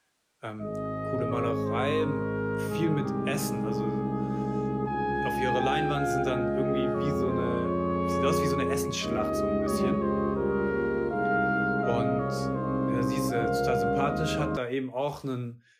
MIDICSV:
0, 0, Header, 1, 6, 480
1, 0, Start_track
1, 0, Key_signature, -4, "major"
1, 0, Tempo, 700117
1, 421, Time_signature, 3, 2, 24, 8
1, 2332, Tempo, 725514
1, 3772, Tempo, 685714
1, 7132, Tempo, 733496
1, 9874, End_track
2, 0, Start_track
2, 0, Title_t, "Cornet"
2, 0, Program_c, 0, 56
2, 418, Note_on_c, 0, 75, 65
2, 901, Note_on_c, 0, 73, 62
2, 911, Note_off_c, 0, 75, 0
2, 1138, Note_on_c, 0, 72, 55
2, 1148, Note_off_c, 0, 73, 0
2, 1378, Note_on_c, 0, 70, 55
2, 1388, Note_off_c, 0, 72, 0
2, 1843, Note_off_c, 0, 70, 0
2, 1847, Note_on_c, 0, 68, 61
2, 2077, Note_off_c, 0, 68, 0
2, 2081, Note_on_c, 0, 67, 54
2, 2311, Note_on_c, 0, 68, 62
2, 2321, Note_off_c, 0, 67, 0
2, 3296, Note_off_c, 0, 68, 0
2, 3299, Note_on_c, 0, 80, 78
2, 3759, Note_off_c, 0, 80, 0
2, 3771, Note_on_c, 0, 79, 68
2, 4004, Note_off_c, 0, 79, 0
2, 4018, Note_on_c, 0, 77, 65
2, 4241, Note_off_c, 0, 77, 0
2, 4245, Note_on_c, 0, 75, 65
2, 4729, Note_on_c, 0, 73, 70
2, 4739, Note_off_c, 0, 75, 0
2, 4969, Note_on_c, 0, 72, 71
2, 4980, Note_off_c, 0, 73, 0
2, 5223, Note_on_c, 0, 73, 84
2, 5233, Note_off_c, 0, 72, 0
2, 6000, Note_off_c, 0, 73, 0
2, 6185, Note_on_c, 0, 75, 77
2, 6638, Note_on_c, 0, 73, 72
2, 6648, Note_off_c, 0, 75, 0
2, 6884, Note_on_c, 0, 72, 72
2, 6894, Note_off_c, 0, 73, 0
2, 7119, Note_off_c, 0, 72, 0
2, 7123, Note_on_c, 0, 70, 70
2, 7608, Note_off_c, 0, 70, 0
2, 7612, Note_on_c, 0, 77, 89
2, 8084, Note_on_c, 0, 75, 70
2, 8094, Note_off_c, 0, 77, 0
2, 8318, Note_on_c, 0, 73, 65
2, 8328, Note_off_c, 0, 75, 0
2, 8555, Note_on_c, 0, 72, 63
2, 8565, Note_off_c, 0, 73, 0
2, 9044, Note_on_c, 0, 77, 72
2, 9053, Note_off_c, 0, 72, 0
2, 9538, Note_on_c, 0, 75, 61
2, 9547, Note_off_c, 0, 77, 0
2, 9760, Note_on_c, 0, 72, 58
2, 9769, Note_off_c, 0, 75, 0
2, 9874, Note_off_c, 0, 72, 0
2, 9874, End_track
3, 0, Start_track
3, 0, Title_t, "French horn section"
3, 0, Program_c, 1, 60
3, 423, Note_on_c, 1, 68, 40
3, 3281, Note_off_c, 1, 68, 0
3, 3303, Note_on_c, 1, 68, 47
3, 6067, Note_off_c, 1, 68, 0
3, 6186, Note_on_c, 1, 67, 53
3, 7600, Note_off_c, 1, 67, 0
3, 7612, Note_on_c, 1, 68, 50
3, 7846, Note_off_c, 1, 68, 0
3, 7854, Note_on_c, 1, 68, 49
3, 8083, Note_off_c, 1, 68, 0
3, 8091, Note_on_c, 1, 68, 43
3, 8552, Note_off_c, 1, 68, 0
3, 8560, Note_on_c, 1, 68, 45
3, 9054, Note_off_c, 1, 68, 0
3, 9060, Note_on_c, 1, 70, 46
3, 9509, Note_off_c, 1, 70, 0
3, 9540, Note_on_c, 1, 63, 40
3, 9874, Note_off_c, 1, 63, 0
3, 9874, End_track
4, 0, Start_track
4, 0, Title_t, "Euphonium"
4, 0, Program_c, 2, 58
4, 423, Note_on_c, 2, 60, 42
4, 1865, Note_on_c, 2, 63, 41
4, 1875, Note_off_c, 2, 60, 0
4, 3308, Note_off_c, 2, 63, 0
4, 3317, Note_on_c, 2, 65, 49
4, 6073, Note_off_c, 2, 65, 0
4, 6192, Note_on_c, 2, 63, 49
4, 6662, Note_on_c, 2, 65, 54
4, 6672, Note_off_c, 2, 63, 0
4, 7618, Note_on_c, 2, 63, 47
4, 7628, Note_off_c, 2, 65, 0
4, 8090, Note_off_c, 2, 63, 0
4, 8094, Note_on_c, 2, 60, 45
4, 8562, Note_on_c, 2, 63, 43
4, 8572, Note_off_c, 2, 60, 0
4, 9062, Note_off_c, 2, 63, 0
4, 9066, Note_on_c, 2, 61, 48
4, 9541, Note_on_c, 2, 60, 46
4, 9550, Note_off_c, 2, 61, 0
4, 9874, Note_off_c, 2, 60, 0
4, 9874, End_track
5, 0, Start_track
5, 0, Title_t, "Trombone"
5, 0, Program_c, 3, 57
5, 417, Note_on_c, 3, 56, 43
5, 3278, Note_off_c, 3, 56, 0
5, 3305, Note_on_c, 3, 56, 47
5, 6070, Note_off_c, 3, 56, 0
5, 6189, Note_on_c, 3, 58, 55
5, 6417, Note_on_c, 3, 56, 52
5, 6428, Note_off_c, 3, 58, 0
5, 7131, Note_on_c, 3, 55, 52
5, 7141, Note_off_c, 3, 56, 0
5, 7364, Note_on_c, 3, 58, 55
5, 7374, Note_off_c, 3, 55, 0
5, 7619, Note_on_c, 3, 56, 54
5, 7629, Note_off_c, 3, 58, 0
5, 8091, Note_off_c, 3, 56, 0
5, 8095, Note_on_c, 3, 56, 50
5, 8571, Note_on_c, 3, 60, 50
5, 8581, Note_off_c, 3, 56, 0
5, 9066, Note_off_c, 3, 60, 0
5, 9070, Note_on_c, 3, 53, 46
5, 9301, Note_on_c, 3, 55, 45
5, 9311, Note_off_c, 3, 53, 0
5, 9539, Note_on_c, 3, 56, 48
5, 9549, Note_off_c, 3, 55, 0
5, 9874, Note_off_c, 3, 56, 0
5, 9874, End_track
6, 0, Start_track
6, 0, Title_t, "Tuba"
6, 0, Program_c, 4, 58
6, 410, Note_on_c, 4, 32, 46
6, 1855, Note_on_c, 4, 36, 51
6, 1865, Note_off_c, 4, 32, 0
6, 3298, Note_off_c, 4, 36, 0
6, 3302, Note_on_c, 4, 37, 57
6, 4693, Note_off_c, 4, 37, 0
6, 4728, Note_on_c, 4, 41, 57
6, 6061, Note_off_c, 4, 41, 0
6, 6180, Note_on_c, 4, 37, 60
6, 7597, Note_off_c, 4, 37, 0
6, 7623, Note_on_c, 4, 36, 56
6, 9040, Note_off_c, 4, 36, 0
6, 9063, Note_on_c, 4, 37, 55
6, 9539, Note_on_c, 4, 39, 49
6, 9549, Note_off_c, 4, 37, 0
6, 9874, Note_off_c, 4, 39, 0
6, 9874, End_track
0, 0, End_of_file